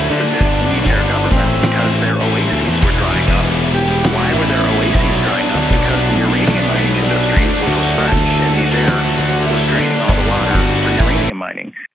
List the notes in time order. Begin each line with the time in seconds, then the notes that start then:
Already playing: E5
0.09 D3 F#3 A3 D4 D5, crash
0.25 F#3 A3 D4
0.39 G1 G2 D3 G3 B3 D4, kick, crash
0.70 B1, crash
0.85 G1 G3 B3 D4 D5, kick, snare
0.99 G2 D3 G3 B3 D4, crash
1.30 A1 A2 E3 A3 C4 E4 C5, kick, crash
1.45 A3 C4 E4
1.61 A1, snare, crash
1.76 A3 C4 E4
1.90 E3 A3 C4 E4, crash
2.06 muted distorted electric guitar stroke
2.21 A2 E3 A3 C4 E4, crash
2.50 D2 E3 A3 C4 E4, crash
2.65 E2 A3 C4 E4
2.80 E1 E2 B2 E3 G3 B3 E4, kick, crash
2.85 E3
3.13 E1, crash
3.28 E1 G3 B3 E4, kick, snare
3.43 E3 G3 B3 E4, crash
3.73 G4 G5, muted distorted electric guitar stroke, crash
3.88 G3 B3 E4
4.04 F#4 F#5, snare, crash
4.18 G3 B3 E4
4.33 A1 B2 E3 G3 B3 E4 E5, crash
4.38 E2
4.49 muted distorted electric guitar stroke
4.63 E2 B2 E3 G3 B3 E4, crash
4.68 E3
4.94 B1 B2 F#3 B3 D4 E4 E5, kick, crash
5.09 F#3 B3 D4
5.24 B2 F#3 B3 D4 D5, crash
5.55 D2, crash
5.69 B1 F#3 B3 D4, kick, snare
5.84 B2 F#3 B3 D4, crash
6.15 B1, muted distorted electric guitar stroke, crash
6.30 F#3 B3 D4
6.43 B1 B2 D4 D5, crash
6.48 F#3 B3, snare
6.60 F#3 B3 D4
6.74 B2 F#3 B3 B4, crash
6.78 D4
6.92 muted distorted electric guitar stroke
7.03 B2 F#3 B3 D4 D5, crash
7.36 D2 D3 F#3 A3 D4, kick, crash
7.51 F#3 A3 D4
7.62 D3 F#5
7.67 D2 F#3 A3 D4 F#4, crash
7.97 D2, crash
8.08 A5
8.12 D2 F#3 A3 D4 A4, kick, snare
8.26 D3 F#3 A3 D4, crash
8.54 F#5, muted distorted electric guitar stroke, crash
8.58 F#4
8.72 F#3 A3 D4
8.85 D3 F#4 F#5, snare, crash
8.89 A3 D4
9.03 F#3 A3 D4
9.17 D2 D3 F#3 A3 D4, crash
9.21 D3
9.34 muted distorted electric guitar stroke
9.46 D3 F#3 A3 D4 E4 E5, crash
9.75 D3 F#3 D4 D5, crash
9.79 D3 A3 D4
9.93 F#3 A3 D4
10.07 G1 G2 D3 G3 B3 D4, kick, crash
10.39 B1, crash
10.50 G1 D4 F#4 F#5, kick
10.54 G3 B3, snare
10.69 G2 D3 G3 B3 D4, crash
10.98 A1 A2 E3 A3 C4 E4 E5, kick, crash
11.13 A3 C4 E4